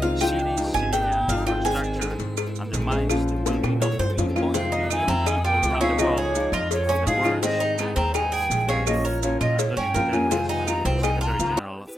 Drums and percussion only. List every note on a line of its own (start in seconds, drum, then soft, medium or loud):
0.03 cowbell medium
0.03 maracas soft
0.21 cowbell loud
0.21 claves medium
0.21 maracas medium
0.39 maracas soft
0.57 cowbell medium
0.57 maracas medium
0.75 cowbell medium
0.75 claves medium
0.75 maracas soft
0.93 cowbell loud
0.93 maracas medium
1.12 maracas soft
1.29 cowbell medium
1.29 maracas medium
1.47 cowbell medium
1.47 claves medium
1.47 maracas soft
1.66 cowbell loud
1.66 maracas medium
1.84 maracas soft
2.01 cowbell medium
2.01 claves medium
2.01 maracas medium
2.19 cowbell medium
2.19 maracas soft
2.37 cowbell loud
2.37 claves medium
2.37 maracas medium
2.56 maracas soft
2.74 cowbell medium
2.74 maracas medium
2.92 cowbell medium
2.92 maracas soft
3.10 cowbell loud
3.10 claves medium
3.10 maracas medium
3.28 maracas soft
3.46 cowbell medium
3.46 high bongo loud
3.46 maracas medium
3.64 cowbell medium
3.64 high bongo medium
3.64 claves medium
3.64 maracas soft
3.82 cowbell loud
3.82 low bongo loud
3.82 maracas medium
4.00 low bongo medium
4.00 maracas soft
4.18 cowbell medium
4.18 low bongo medium
4.18 maracas medium
4.36 cowbell medium
4.36 low bongo medium
4.36 claves medium
4.36 maracas soft
4.54 cowbell loud
4.54 maracas medium
4.73 maracas soft
4.90 cowbell medium
4.90 claves medium
4.90 maracas medium
5.08 cowbell medium
5.08 maracas soft
5.27 cowbell loud
5.27 claves medium
5.27 maracas medium
5.45 maracas soft
5.63 cowbell medium
5.63 maracas medium
5.81 cowbell medium
5.81 maracas soft
5.99 cowbell loud
5.99 claves medium
5.99 maracas medium
6.17 maracas soft
6.35 cowbell medium
6.35 maracas medium
6.53 cowbell medium
6.53 claves medium
6.53 maracas soft
6.71 cowbell loud
6.71 maracas medium
6.89 maracas soft
7.07 cowbell medium
7.07 maracas medium
7.24 cowbell medium
7.24 claves medium
7.24 maracas soft
7.43 cowbell loud
7.43 maracas medium
7.61 maracas soft
7.78 cowbell medium
7.78 claves medium
7.78 maracas medium
7.97 cowbell medium
7.97 maracas soft
8.15 cowbell loud
8.15 claves medium
8.15 maracas medium
8.33 maracas soft
8.51 cowbell medium
8.51 maracas medium
8.69 cowbell medium
8.69 maracas soft
8.87 cowbell loud
8.87 claves medium
8.87 maracas medium
9.05 maracas soft
9.23 cowbell medium
9.23 maracas medium
9.41 cowbell medium
9.41 claves medium
9.41 maracas soft
9.59 cowbell loud
9.59 maracas medium
9.77 maracas soft
9.95 cowbell medium
9.95 maracas medium
10.13 cowbell medium
10.13 claves medium
10.13 maracas soft
10.32 cowbell loud
10.32 maracas medium
10.50 maracas soft
10.67 cowbell medium
10.67 claves medium
10.67 maracas medium
10.85 cowbell medium
10.85 maracas soft
11.04 cowbell loud
11.04 claves medium
11.04 maracas medium
11.22 maracas soft
11.40 cowbell medium
11.40 maracas medium